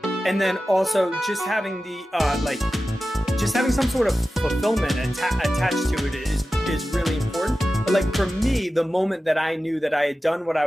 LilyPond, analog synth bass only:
\new Staff \with { instrumentName = "Analog synth bass" } { \clef bass \time 4/4 \key a \major \tempo 4 = 111 r1 | a,,8. a,,16 a,16 a,16 r16 a,,16 a,16 a,16 r16 a,,16 a,,8 bes,,8 | b,,8. b,,16 b,16 b,16 r16 b,,16 b,16 b,16 r16 b,,16 b,,8 gis,,8 | a,,8. a,,16 a,16 a,16 r16 a,,16 a,16 a,16 r16 a,,16 a,,8 bes,,8 | }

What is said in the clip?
and then also just having the uh, like, just having some sort of fulfillment atta- attached to it is is really important. But like for me, the moment that I knew that I had done what I